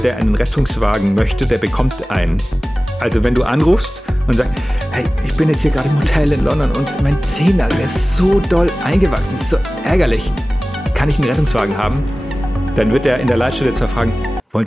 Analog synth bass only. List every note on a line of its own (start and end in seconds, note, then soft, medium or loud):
0.21 0.51 F#1 loud
0.58 0.66 F#1 medium
0.82 0.90 F#1 medium
1.18 1.34 C#2 medium
1.42 1.50 F#1 medium
1.79 1.87 F#1 loud
2.15 2.45 F#1 loud
2.52 2.59 F#1 medium
2.76 2.83 F#1 medium
3.12 3.28 C#2 medium
3.36 3.44 F#1 medium
3.73 3.80 F#1 medium
4.08 4.38 F#1 loud
4.45 4.53 F#1 medium
4.69 4.77 F#1 medium
5.05 5.21 C#2 medium
5.29 5.38 F#1 medium
5.66 5.74 F#1 medium
6.02 6.32 F#1 loud
6.39 6.46 F#1 medium
6.63 6.70 F#1 medium
6.99 7.15 C#2 medium
7.23 7.31 F#1 medium
7.60 7.67 F#1 medium
7.95 8.25 F#1 loud
8.32 8.40 F#1 medium
8.56 8.64 F#1 medium
8.92 9.08 C#2 medium
9.16 9.25 F#1 medium
9.53 9.61 F#1 medium
9.89 10.19 F#1 medium
10.26 10.33 F#1 medium
10.50 10.58 F#1 medium
10.86 11.02 C#2 medium
11.10 11.18 F#1 medium
11.47 11.54 E1 medium
11.83 13.74 F#1 medium
13.76 14.40 F#1 medium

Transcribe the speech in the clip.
der einen Rettungswagen möchte, der bekommt einen. Also wenn du anrufst und sagst, hey, ich bin jetzt hier gerade im Hotel in London und mein Zehennagel ist so doll eingewachsen, ist so ärgerlich, kann ich einen Rettungswagen haben? Dann wird er in der Leitstelle zwar fragen, wollen